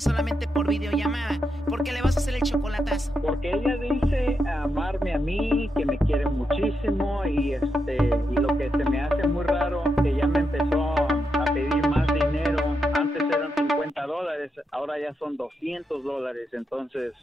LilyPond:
<<
  \new Staff \with { instrumentName = "Synth arpeggio sound" } { \time 4/4 \key d \minor \tempo 4 = 121 r16 d'16 d'16 r16 d'16 d'16 r16 d'16 d'16 r16 d'16 d'16 r16 d'16 d'16 r16 | d'16 d'16 r16 d'16 d'16 r16 d'16 d'16 r16 d'16 d'16 r16 d'16 d'16 r16 d'16 | d'16 r16 d'16 d'16 r16 d'16 d'16 r16 d'16 d'16 r16 d'16 d'16 r16 d'16 d'16 | r16 d'16 d'16 r16 d'16 d'16 r16 d'16 d'16 r16 d'16 d'16 r16 d'16 d'16 r16 |
d'16 d'16 r16 d'16 d'16 r16 d'16 d'16 r16 d'16 d'16 r16 d'16 d'16 r16 d'16 | d'16 r16 d'16 d'16 r16 d'16 d'16 r16 d'16 d'16 r16 d'16 d'16 r16 d'16 d'16 | r16 d'16 d'16 r16 d'16 d'16 r16 d'16 d'16 r16 d'16 d'16 r16 d'16 d'16 r16 | }
  \new Staff \with { instrumentName = "Analog synth bass" } { \clef bass \time 4/4 \key d \minor d,1 | f,,1 | f,,1 | a,,1 |
a,,1 | c,1 | c,2 r2 | }
>>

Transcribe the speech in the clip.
solamente por videollamada. ¿Por qué le vas a hacer el chocolatazo? Porque ella dice amarme a mí, que me quiere muchísimo y este y lo que se me hace muy raro, que ya me empezó a, a pedir más dinero. Antes eran 50 dólares, ahora ya son 200 dólares, entonces...